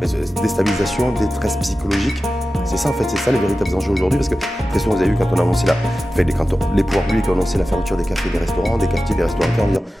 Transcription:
0.00 0.36 A#3 medium
0.00 0.71 C#4 medium
0.00 0.80 F4 medium
0.00 0.38 A#4 medium
0.05 0.90 F#1 medium
0.05 kick loud
0.05 shaker soft
0.23 shaker soft
0.36 0.67 A#3 medium
0.36 shaker medium
0.54 shaker soft
0.67 1.46 A#3 medium
0.67 clap loud
0.67 shaker soft
0.84 2.58 C#4 medium
0.84 shaker soft
0.98 2.26 A#4 medium
0.98 kick medium
0.98 shaker medium
1.15 3.56 C#2 medium
1.15 2.67 F4 medium
1.15 shaker soft
1.31 shaker soft
1.47 2.23 A#3 medium
1.47 shaker soft
1.61 kick loud
1.61 shaker medium
1.79 shaker soft
1.92 clap loud
1.92 shaker soft
2.09 claves medium
2.09 shaker soft
2.23 2.54 A#3 medium
2.23 shaker medium
2.41 shaker soft
2.55 3.34 A#3 medium
2.55 kick loud
2.55 shaker soft
2.72 4.46 C#4 medium
2.72 shaker soft
2.86 4.13 A#4 medium
2.86 shaker medium
3.03 4.54 F4 medium
3.03 shaker soft
3.17 clap loud
3.17 shaker soft
3.34 4.10 A#3 medium
3.34 shaker soft
3.48 kick medium
3.48 shaker medium
3.65 4.34 C#2 medium
3.65 claves medium
3.65 shaker soft
3.80 shaker soft
3.97 claves medium
3.97 shaker soft
4.11 4.42 A#3 medium
4.11 kick loud
4.11 shaker medium
4.29 shaker soft
4.42 5.04 A#3 medium
4.42 clap medium
4.42 shaker soft
4.59 4.75 C#2 medium
4.59 5.21 C#4 medium
4.59 kick loud
4.59 shaker soft
4.73 4.94 F#1 medium
4.73 5.35 A#4 medium
4.73 kick medium
4.73 shaker medium
4.91 5.52 F4 medium
4.91 shaker soft
5.04 5.90 A#1 medium
5.04 5.84 A#3 medium
5.04 kick loud
5.04 shaker soft
5.21 6.95 C#4 medium
5.21 djembe tone medium
5.21 shaker soft
5.35 6.63 A#4 medium
5.35 shaker medium
5.53 7.04 F4 medium
5.53 djembe bass medium
5.53 shaker soft
5.67 clap loud
5.67 shaker soft
5.84 6.60 A#3 medium
5.84 djembe tone medium
5.84 shaker soft
5.98 kick medium
5.98 djembe slap medium
5.98 shaker medium
6.15 8.56 F1 loud
6.15 djembe tone medium
6.15 shaker soft
6.31 shaker soft
6.47 djembe tone medium
6.47 shaker soft
6.61 6.92 A#3 medium
6.61 kick loud
6.61 shaker medium
6.79 shaker soft
6.92 7.71 A#3 medium
6.92 clap medium
6.92 shaker soft
7.09 8.83 C#4 medium
7.09 claves medium
7.09 shaker soft
7.23 8.51 A#4 medium
7.23 shaker medium
7.41 8.92 F4 medium
7.41 shaker soft
7.55 kick loud
7.55 shaker soft
7.72 8.48 A#3 medium
7.72 djembe tone medium
7.72 shaker soft
7.87 shaker medium
8.04 shaker soft
8.17 clap medium
8.17 shaker soft
8.35 djembe tone medium
8.35 shaker soft
8.48 8.79 A#3 medium
8.48 kick medium
8.48 djembe slap medium
8.48 shaker medium
8.65 9.34 F1 medium
8.65 djembe tone medium
8.65 claves medium
8.65 shaker soft
8.79 9.59 A#3 medium
8.79 shaker soft
8.97 9.76 C#4 medium
8.97 claves medium
8.97 shaker soft
9.11 9.76 A#4 medium
9.11 kick loud
9.11 shaker medium
9.28 9.76 F4 medium
9.28 djembe slap medium
9.28 shaker soft
9.42 9.76 A#1 medium
9.42 clap medium
9.42 shaker soft
9.59 9.76 A#3 medium
9.59 kick loud
9.59 djembe slap medium
9.59 shaker soft
9.73 djembe tone medium

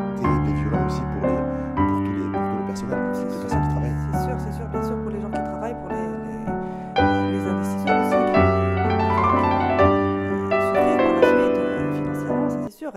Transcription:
0.00 0.21 C#2 medium
0.00 0.24 G3 soft
0.00 0.27 A#3 medium
0.00 0.27 A#4 medium
0.00 0.27 G5 medium
0.00 0.27 A#5 medium
0.24 1.74 D2 medium
0.24 1.04 C6 medium
0.73 1.56 F#3 soft
0.73 1.56 F#5 soft
1.24 1.73 C4 soft
1.24 1.74 D4 soft
1.24 1.77 C5 soft
1.77 3.47 G2 medium
1.77 2.68 B5 medium
2.34 3.27 G3 soft
2.34 3.27 G5 soft
2.92 3.48 B3 soft
2.92 3.48 D4 soft
2.92 3.52 B4 soft
3.51 6.94 D2 soft
3.51 4.50 A5 soft
4.13 5.10 F#3 soft
4.13 5.09 F#5 soft
4.74 5.67 A3 soft
4.74 5.66 A4 soft
5.33 6.24 D4 soft
5.33 6.24 F#5 soft
5.90 6.79 A3 soft
5.90 6.79 A5 soft
6.47 6.98 F#3 soft
6.47 6.98 F#5 soft
6.96 8.34 G2 medium
6.96 7.87 B4 medium
6.96 7.90 G5 medium
7.45 8.19 G3 soft
7.87 8.33 B3 soft
7.87 8.33 D4 soft
7.87 8.11 A4 medium
7.87 8.12 F#5 medium
8.12 8.35 F#4 medium
8.12 8.36 D5 medium
8.34 9.76 F#2 medium
8.34 8.75 G4 medium
8.34 8.78 E5 medium
8.77 8.91 F#5 medium
8.84 9.61 A3 soft
8.90 9.02 G5 medium
8.99 9.10 A5 medium
9.10 9.18 B5 medium
9.18 9.25 C6 medium
9.24 9.31 D6 medium
9.30 9.76 C4 soft
9.30 9.77 D4 soft
9.30 9.38 C6 medium
9.37 9.45 B5 medium
9.43 9.52 A5 medium
9.51 9.61 G5 medium
9.60 9.70 F#5 medium
9.70 9.79 E5 medium
9.79 12.67 G2 medium
9.79 10.49 G4 medium
9.79 10.52 D5 medium
10.30 11.07 G3 soft
10.51 10.75 G4 medium
10.51 10.76 E5 medium
10.75 11.21 B3 soft
10.75 11.22 D4 soft
10.75 10.99 F#4 medium
10.75 11.00 D5 medium
10.99 11.23 E4 medium
10.99 11.24 C5 medium
11.22 11.72 B3 soft
11.22 12.28 D4 medium
11.22 12.67 B4 medium
11.77 12.62 D3 soft
12.29 12.67 B3 soft
12.29 12.67 D4 soft

